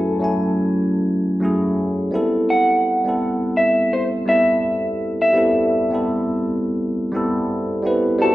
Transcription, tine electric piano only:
Already playing: F#3 A3 C#4 E4 F#4 G#5
0.20 F#3 A3 C#4 E4
0.24 G#5
1.40 F#3 A3 C#4 E4
1.45 G#4
2.11 G3 B3 C4 E4
2.15 A4
3.04 G3 B3 C4 E4
3.09 A4
4.26 G3 B3 C4 E4
4.30 A4
5.33 G3 B3 C4 E4
5.38 A4
5.90 G3 B3 C4 E4
5.95 A4
7.12 G3 B3 C4 E4
7.16 A4
7.83 G3 B3 C4 E4
7.87 B4
8.19 G3 B3 C4 E4
8.23 F#4

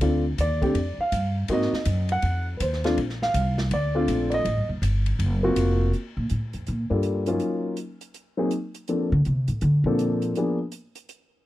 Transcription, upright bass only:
0.01 D2
0.38 D#2
0.74 F2
0.98 muted upright bass stroke
1.12 G2
1.49 G#2
1.72 muted upright bass stroke
1.86 F#2
2.23 F2
2.60 D#2
2.97 A#1
3.34 C2
3.71 D2
4.08 A#1
4.45 A1
4.57 G1
4.69 D#1
4.82 G1
5.19 F#1
5.56 F1
6.17 A#2
6.31 A2
6.54 F2
6.68 A#2
6.90 G2
9.12 D3
9.26 C3
9.48 A2
9.62 D3
9.84 A#2

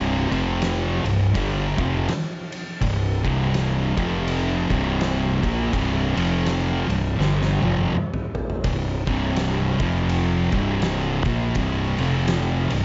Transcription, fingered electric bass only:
Already playing: C1
0.31 F1
1.04 C1
1.35 G1
1.78 F1
2.81 C1
3.25 C1
3.97 F1
4.70 C1
5.43 A#1
5.73 C1
6.16 F1
6.89 C1
7.18 G1
7.62 F1
8.64 C1
9.07 C1
9.80 F1
10.53 C1
11.26 A#1
11.56 C1
11.99 F1
12.71 C1

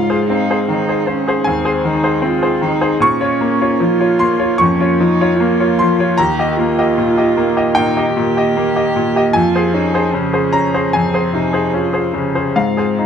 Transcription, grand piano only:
Already playing: F5
0.10 G#4 C5
0.30 C4
0.50 G#4 C5
0.69 D#3
0.89 G#4 C5
1.07 C5
1.28 G#4 C5
1.44 D#2 G#5
1.65 G#4 C5
1.85 D#3
2.04 G#4 C5
2.22 C4
2.42 G#4 C5
2.61 D#3
2.81 G#4 C5
3.00 A#2 C#6
3.21 F4 C#5
3.41 A#3
3.61 F4 C#5
3.80 F3
4.00 F4 C#5
4.19 A#3 C6
4.39 F4 C#5
4.58 F2 C#6
4.80 F4 C#5
5.00 F3
5.21 F4 C#5
5.40 A#3
5.60 F4 C#5
5.79 F3 C6
6.00 F4 C#5
6.18 D#2 A#5
6.39 G4 D#5
6.59 A#3
6.79 G4 D#5
6.98 A#2
7.18 G4 D#5
7.37 A#3
7.57 G4 D#5
7.75 A#2 G5
7.97 G4 D#5
8.17 A#2
8.37 G4 D#5
8.57 A#3
8.76 G4 D#5
8.96 A#2
9.16 G4 D#5
9.33 F2 G#5
9.55 G#4 C5
9.74 C#4
9.94 G#4 C5
10.14 C#3
10.33 G#4 C5
10.53 C#4 A#5
10.74 G#4 C5
10.93 F2 G#5
11.14 G#4 C5
11.34 C3
11.53 G#4 C5
11.74 C#4
11.93 G#4 C5
12.13 C#3
12.35 G#4 C5
12.56 G#2 F5
12.77 G#4 C5
12.99 D#4

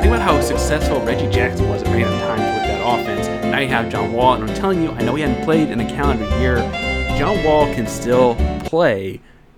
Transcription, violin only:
2.01 D5
2.38 G5
2.64 F5
3.05 D#5
6.21 D5
6.58 G5
6.73 F5
7.25 E5

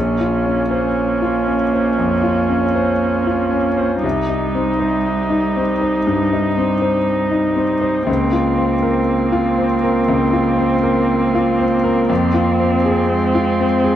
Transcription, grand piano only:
Already playing: A#1
0.20 F4
0.46 C#4
0.71 C5
1.22 F4
1.47 C#4
1.73 C5
1.98 F2
2.23 F4
2.49 C#4
2.75 C5
3.27 F4
3.52 C#4
3.77 C5
4.04 C2
4.29 D#4
4.55 C4
4.80 C5
5.30 D#4
5.57 C4
5.81 C5
6.07 G2
6.33 D#4
6.58 C4
6.82 C5
7.31 D#4
7.56 C4
7.81 C5
8.07 C#2
8.33 F4
8.58 C4
8.82 A#4
9.32 F4
9.58 C4
9.83 A#4
10.08 C#2
10.33 F4
10.58 C4
10.83 A#4
11.35 F4
11.59 C4
11.84 A#4
12.09 F2
12.34 F4
12.60 C4
12.85 G#4
13.35 F4
13.60 C4
13.84 G#4

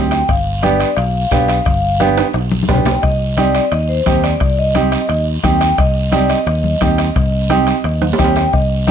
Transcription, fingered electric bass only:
Already playing: D2
0.29 G1
0.97 B1
1.32 B1
1.66 G1
2.34 B1
2.69 B1
3.03 C2
3.72 D#2
4.07 D#2
4.41 C2
5.09 D#2
5.44 D#2
5.78 C2
6.47 D#2
6.81 D#2
7.16 C2
7.84 D#2
8.19 D#2
8.53 C2

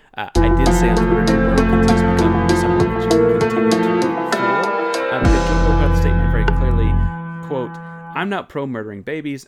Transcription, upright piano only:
0.36 E3
0.67 F3
0.98 A3
1.28 C4
1.57 A3
1.89 F3
2.20 E3
2.49 F3
2.80 A3
3.10 A#3
3.41 A3
3.72 F3
4.02 E3
4.32 G3
4.63 A#3
4.94 C4
5.25 E3

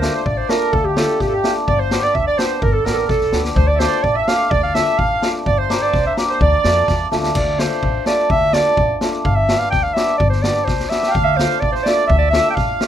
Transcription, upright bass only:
0.26 A1
0.73 D2
1.21 G#1
1.68 G1
2.15 D2
2.62 G1
2.86 A1
3.09 B1
3.33 D2
3.56 D2
4.04 A1
4.51 D2
4.99 A1
5.47 G1
5.94 C2
6.41 D2
6.65 F2
6.88 E2
7.12 D2
7.36 D2
7.83 A1
8.30 D2
8.78 A1
9.25 G1
9.73 D2
10.20 G1
10.68 C2
11.15 D2
11.63 A1
12.10 D2
12.57 A1

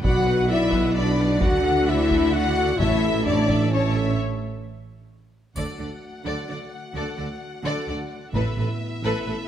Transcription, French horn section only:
0.05 F#4
0.49 E4
0.95 D4
1.40 F#4
1.88 E4
2.33 F#4
2.78 E4
3.24 D4
3.69 C#4
5.57 A3 F#4
8.36 B3 E4

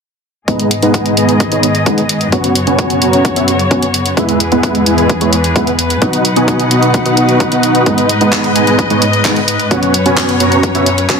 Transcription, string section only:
0.48 G#2 D#3 B3 G#4 D#5
2.32 F#2 C#3 F#4 C#5
4.17 E2 E3 G#4 B4
6.02 B2 F#3 D#4 F#5
7.86 G#2 G#3 D#5
9.71 F#2 F#3 C#4 C#5

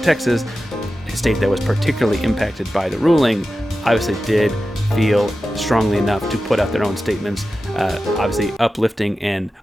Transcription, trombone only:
Already playing: C4
0.17 C4
1.35 C4
1.77 D4
1.89 D#4
2.03 D4
2.16 C4
3.46 D4
3.87 D#4
3.98 F4
4.12 D#4
4.26 D4
5.55 D#4
5.96 F4
6.08 G4
6.21 F4
6.33 D#4
7.66 G4
8.06 G#4
8.18 A#4
8.32 G#4
8.44 G4

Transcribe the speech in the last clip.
Texas, a state that was particularly impacted by the ruling, obviously did feel strongly enough to put out their own statements, uh, obviously uplifting and